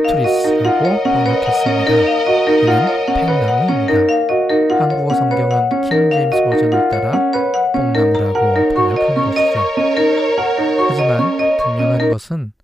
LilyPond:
<<
  \new Staff \with { instrumentName = "Marimba" } { \time 5/4 \key b \lydian \tempo 4 = 148 eis''8 dis''8 ais'8 fis''8 cis''8 fis''8 cis''8 fis''8 cis''8 ais'8 | eis''8 dis''8 ais'8 fis''8 cis''8 fis''8 cis''8 fis''8 cis''8 ais'8 | eis''8 dis''8 ais'8 fis''8 cis''8 fis''8 cis''8 fis''8 cis''8 ais'8 | eis''8 dis''8 ais'8 fis''8 cis''8 fis''8 cis''8 fis''8 cis''8 ais'8 |
ais''8 fis''8 ais'8 cis'''8 dis''8 cis'''8 dis''8 cis'''8 dis''8 ais'8 | ais''8 fis''8 ais'8 cis'''8 dis''8 cis'''8 dis''8 cis'''8 dis''8 ais'8 | }
  \new Staff \with { instrumentName = "String section" } { \time 5/4 \key b \lydian <ais' dis''>1~ <ais' dis''>4~ | <ais' dis''>1~ <ais' dis''>8 r8 | r1 r4 | r1 r4 |
<ais' cis''>1~ <ais' cis''>4~ | <ais' cis''>1~ <ais' cis''>8 r8 | }
  \new Staff \with { instrumentName = "Grand piano" } { \time 5/4 \key b \lydian r8 fis'8 dis'8 eis'8 r8 cis'8 b'8 r8 cis'8 dis'8 | r8 fis'8 dis'8 eis'8 r8 cis'8 b'8 r8 cis'8 dis'8 | r8 fis'8 dis'8 eis'8 r8 cis'8 b'8 r8 cis'8 dis'8 | r8 fis'8 dis'8 eis'8 r8 cis'8 b'8 r8 cis'8 dis'8 |
r8 ais'8 dis'8 fis'8 r8 cis'8 dis''8 r8 cis'8 dis'8 | r8 ais'8 dis'8 fis'8 r8 cis'8 dis''8 r8 cis'8 dis'8 | }
>>